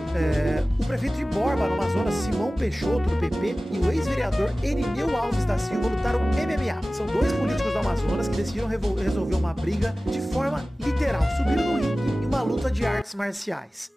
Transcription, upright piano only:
X:1
M:4/4
L:1/8
Q:"Swing" 1/4=240
K:F#
V:1 name="Upright piano"
z [B,D=EG]2 [A,DEF] z4 | z3 [A,CDF]3 z [G,B,=DF]- | [G,B,=DF]2 [G,B,DF] z3 [G,B,DF] z | z2 [F,A,CE]3 [F,A,CG]3 |
z4 z [B,C=D=F] z2 | z4 z [G,A,CE] z2 | z [G,A,Ce]3 z4 | [K:Ebm] z [G,B,DEF]3 z4 |
[A,B,=CDF]3 z4 z | [A,B,=CE=G]3 z4 z | [G,B,=CEG]3 z4 z | z3 [A,B,DFA]2 [A,B,DFA]3 |
[G,B,CEA]3 [F,CDEA] z4 |]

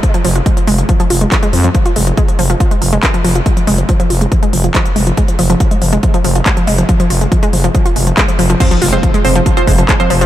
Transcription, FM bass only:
X:1
M:4/4
L:1/8
Q:1/4=140
K:Fm
V:1 name="FM bass" clef=bass
z F,,, z F,,, z F,,, z F,, | z F,,, z F,,, z F,,, z F,,, | z F,,, z F,,, z F,,, z F,,, | z F,,, z F,,, z F,,, z F,,, |
z F,,, z F,,, z F,,, z F,,, | z F,,, z F,,, z F,,, z F,,, |]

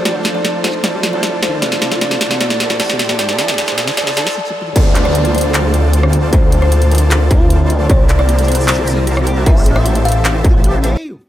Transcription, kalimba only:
X:1
M:4/4
L:1/16
Q:1/4=153
K:Dm
V:1 name="Kalimba"
d3 d3 c2 d3 d3 c2 | d3 d d3 d d3 d d3 d | d2 d2 d2 d2 d2 d2 z4 | d3 d3 c2 z8 |
c3 c3 B2 z8 | d3 d3 c2 z8 | e3 e3 f2 z8 |]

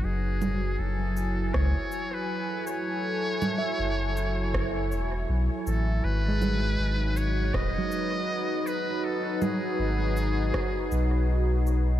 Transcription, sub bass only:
X:1
M:4/4
L:1/8
Q:"Swing 16ths" 1/4=80
K:F#dor
V:1 name="Sub bass" clef=bass
F,,,2 F,,,2 C,, z3 | z2 F,,,3 E,,, B,,, A,,, | G,,,2 G,,,2 D,,, z3 | z2 G,,,2 z B,,,3 |]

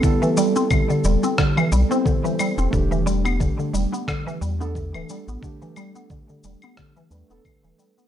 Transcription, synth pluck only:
X:1
M:4/4
L:1/16
Q:"Swing 16ths" 1/4=89
K:Em
V:1 name="Synth pluck" clef=bass
D, E, G, C D, D, G, C D, E, G, C D, E, G, C | D, E, G, B, D, D, G, B, D, E, G, B, D, E, G, B, | D, E, G, B, D, D, G, B, D, E, G, B, D, E, G, B, |]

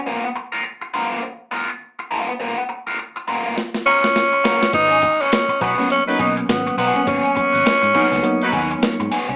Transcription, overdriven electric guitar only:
X:1
M:4/4
L:1/16
Q:"Swing 16ths" 1/4=103
K:G#dor
V:1 name="Overdriven electric guitar"
[B,EA] z2 [B,EA] z2 [B,EA] [B,EA] z2 [B,EA] z3 [B,EA] z | [B,EA] z2 [B,EA] z2 [B,EA] [B,EA] z2 [B,EA] z3 [B,EA] z | [CFB] z2 [CFB] z2 [CFB] [CFB] z2 [CFB] z3 [CFB] z | [CFB] z2 [CFB] z2 [CFB] [CFB] z2 [CFB] z3 [CFB] z |]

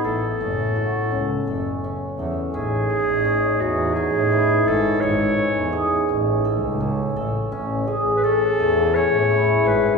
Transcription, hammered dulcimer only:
X:1
M:7/8
L:1/8
Q:1/4=84
K:Alyd
V:1 name="Hammered dulcimer"
A C F C A C A | C G C G C E, C | A C G C A C A | C G C g C E C |]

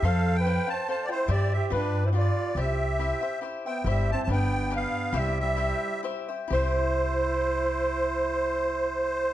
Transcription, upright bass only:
X:1
M:3/4
L:1/8
Q:"Swing" 1/4=138
K:C
V:1 name="Upright bass" clef=bass
F,,4 z2 | G,,2 G,,4 | C,,4 z2 | G,,,2 G,,,4 |
C,,4 z2 | C,,6- | C,,6 |]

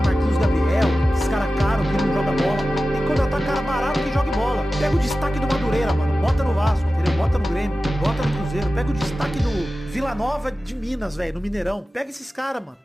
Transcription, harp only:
X:1
M:4/4
L:1/16
Q:"Swing 16ths" 1/4=77
K:Eblyd
V:1 name="Harp"
D4 z2 D2 D,2 G D D D A2 | D4 z2 D2 D,2 G D D D A2 | D4 z2 D2 D,2 G D D D A2 | D2 z12 z2 |]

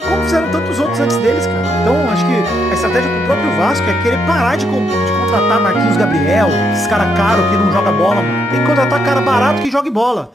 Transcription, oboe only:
X:1
M:3/4
L:1/16
Q:1/4=74
K:Ebm
V:1 name="Oboe"
B2 c2 d e f4 e =d | d2 c2 B6- B z | d2 e2 f g a4 g f | e2 d2 B6- B z |]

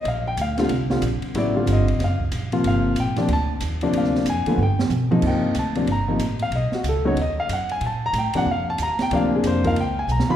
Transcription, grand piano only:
X:1
M:4/4
L:1/8
Q:"Swing" 1/4=186
K:Bb
V:1 name="Grand piano"
[=ef] g f3 z3 | d2 e2 ^e z3 | f2 g2 a z3 | f2 _a2 g z3 |
g2 a2 b z2 f | ^d ^F A ^c d =f ^f _a | a b g ^f =f a b g | f _A c f g ^g b =b |]
V:2 name="Grand piano"
z3 [D,G,CF] z [D,G,CF] z2 | [^C,^F,=B,=E] [D,G,=C=F]2 z4 [^B,,^E,^A,^E]- | [^B,,^E,^A,^E]2 z [C,F,_B,D] z3 [C,F,B,D]- | [C,F,B,D]2 z [D,F,A,=B,] z3 [C,F,_B,E]- |
[C,F,B,E]2 z [C,F,B,D] z [C,F,B,E] z2 | z3 [^C,^F,=B,^D] z4 | z3 [C,F,B,D] z4 | [C,F,B,D]3 [F,B,EB] z3 [^E,B,_E^E] |]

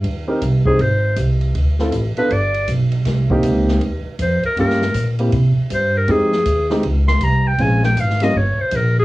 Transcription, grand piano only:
X:1
M:4/4
L:1/8
Q:"Swing" 1/4=159
K:Ab
V:1 name="Grand piano"
z [CEGB] z [CEGc] z4 | z [C_F=F=A] z [_C=DFA] z4 | z [B,CEG]3 z4 | [B,DFG] z2 [B,C_FG] z4 |
[A,CEG] z2 [A,CEG] z4 | [A,CDF] z2 [G,B,DF] z4 |]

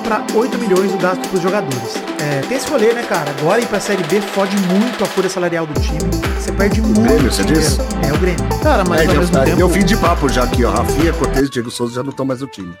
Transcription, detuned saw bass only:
X:1
M:4/4
L:1/16
Q:1/4=126
K:Am
V:1 name="Detuned saw bass" clef=bass
z2 A,,,2 z2 A,,,2 z2 A,, A,,,2 z A,,,2 | z8 z2 E,, z4 z | z8 z2 E,, z4 z | z2 A,,,2 z2 A,,,2 z2 A,, A,,,2 z A,,,2 |
z2 A,,,2 z2 A,,,2 z2 A,, A,,,2 z A,,,2 | z2 E,,,2 z2 E,,,2 z2 E,, E,,,2 z E,,,2 |]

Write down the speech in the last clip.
para 8 milhões o gasto para os jogadores. É, tem esse rolê, né, cara? Agora ir pra Série B fode muito a folha salarial do time. Você perde muito Grêmio, você dinheiro. diz? É, o Grêmio. Cara, mas É, ao já- mesmo tempo... Deu fim de papo já aqui, ó. Rafinha, Cortez e Diego Souza já não estão mais no time.